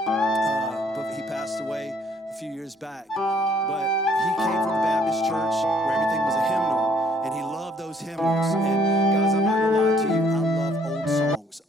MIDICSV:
0, 0, Header, 1, 5, 480
1, 0, Start_track
1, 0, Tempo, 616016
1, 552, Time_signature, 4, 2, 24, 8
1, 4384, Tempo, 643087
1, 6784, Tempo, 625652
1, 8712, End_track
2, 0, Start_track
2, 0, Title_t, "Dizi"
2, 0, Program_c, 0, 73
2, 58, Note_on_c, 0, 81, 86
2, 534, Note_off_c, 0, 81, 0
2, 538, Note_on_c, 0, 76, 74
2, 1954, Note_off_c, 0, 76, 0
2, 2407, Note_on_c, 0, 81, 69
2, 2456, Note_on_c, 0, 79, 85
2, 2468, Note_off_c, 0, 81, 0
2, 2923, Note_off_c, 0, 79, 0
2, 2928, Note_on_c, 0, 79, 96
2, 3170, Note_on_c, 0, 81, 93
2, 3181, Note_off_c, 0, 79, 0
2, 3398, Note_off_c, 0, 81, 0
2, 3402, Note_on_c, 0, 81, 88
2, 3481, Note_on_c, 0, 84, 68
2, 3493, Note_off_c, 0, 81, 0
2, 3515, Note_on_c, 0, 81, 81
2, 3527, Note_off_c, 0, 84, 0
2, 3615, Note_off_c, 0, 81, 0
2, 3619, Note_on_c, 0, 84, 59
2, 3662, Note_on_c, 0, 81, 85
2, 3674, Note_off_c, 0, 84, 0
2, 3905, Note_on_c, 0, 79, 85
2, 3916, Note_off_c, 0, 81, 0
2, 4136, Note_off_c, 0, 79, 0
2, 4141, Note_on_c, 0, 81, 80
2, 5790, Note_off_c, 0, 81, 0
2, 6328, Note_on_c, 0, 76, 75
2, 6559, Note_on_c, 0, 79, 89
2, 6570, Note_off_c, 0, 76, 0
2, 7270, Note_on_c, 0, 81, 82
2, 7282, Note_off_c, 0, 79, 0
2, 7442, Note_off_c, 0, 81, 0
2, 7446, Note_on_c, 0, 81, 57
2, 7503, Note_on_c, 0, 79, 83
2, 7514, Note_off_c, 0, 81, 0
2, 7742, Note_on_c, 0, 76, 79
2, 7753, Note_off_c, 0, 79, 0
2, 7976, Note_off_c, 0, 76, 0
2, 7981, Note_on_c, 0, 76, 75
2, 8213, Note_on_c, 0, 74, 64
2, 8224, Note_off_c, 0, 76, 0
2, 8280, Note_on_c, 0, 76, 70
2, 8291, Note_off_c, 0, 74, 0
2, 8341, Note_on_c, 0, 74, 70
2, 8353, Note_off_c, 0, 76, 0
2, 8396, Note_on_c, 0, 76, 70
2, 8408, Note_off_c, 0, 74, 0
2, 8466, Note_on_c, 0, 74, 87
2, 8478, Note_off_c, 0, 76, 0
2, 8708, Note_off_c, 0, 74, 0
2, 8712, End_track
3, 0, Start_track
3, 0, Title_t, "Xiao"
3, 0, Program_c, 1, 77
3, 6303, Note_on_c, 1, 64, 64
3, 6549, Note_on_c, 1, 67, 64
3, 6561, Note_off_c, 1, 64, 0
3, 6603, Note_on_c, 1, 64, 55
3, 6614, Note_off_c, 1, 67, 0
3, 6658, Note_on_c, 1, 67, 74
3, 6669, Note_off_c, 1, 64, 0
3, 7261, Note_on_c, 1, 69, 93
3, 7272, Note_off_c, 1, 67, 0
3, 7748, Note_on_c, 1, 64, 67
3, 7760, Note_off_c, 1, 69, 0
3, 8229, Note_off_c, 1, 64, 0
3, 8480, Note_on_c, 1, 62, 54
3, 8691, Note_off_c, 1, 62, 0
3, 8712, End_track
4, 0, Start_track
4, 0, Title_t, "Cello"
4, 0, Program_c, 2, 42
4, 6308, Note_on_c, 2, 52, 65
4, 6530, Note_on_c, 2, 55, 73
4, 6541, Note_off_c, 2, 52, 0
4, 7262, Note_on_c, 2, 57, 77
4, 7273, Note_off_c, 2, 55, 0
4, 7748, Note_on_c, 2, 52, 62
4, 7759, Note_off_c, 2, 57, 0
4, 8229, Note_off_c, 2, 52, 0
4, 8471, Note_on_c, 2, 50, 75
4, 8712, Note_off_c, 2, 50, 0
4, 8712, End_track
5, 0, Start_track
5, 0, Title_t, "Hammered dulcimer"
5, 0, Program_c, 3, 15
5, 49, Note_on_c, 3, 45, 58
5, 1512, Note_off_c, 3, 45, 0
5, 2464, Note_on_c, 3, 55, 60
5, 3410, Note_on_c, 3, 45, 65
5, 3898, Note_off_c, 3, 55, 0
5, 4118, Note_off_c, 3, 45, 0
5, 4127, Note_on_c, 3, 45, 60
5, 4385, Note_on_c, 3, 52, 42
5, 4624, Note_on_c, 3, 57, 42
5, 4861, Note_on_c, 3, 60, 43
5, 5087, Note_on_c, 3, 64, 40
5, 5330, Note_off_c, 3, 52, 0
5, 5567, Note_off_c, 3, 45, 0
5, 5576, Note_off_c, 3, 57, 0
5, 5823, Note_off_c, 3, 60, 0
5, 6064, Note_off_c, 3, 64, 0
5, 6288, Note_on_c, 3, 52, 57
5, 7738, Note_off_c, 3, 52, 0
5, 8686, Note_on_c, 3, 52, 59
5, 8712, Note_off_c, 3, 52, 0
5, 8712, End_track
0, 0, End_of_file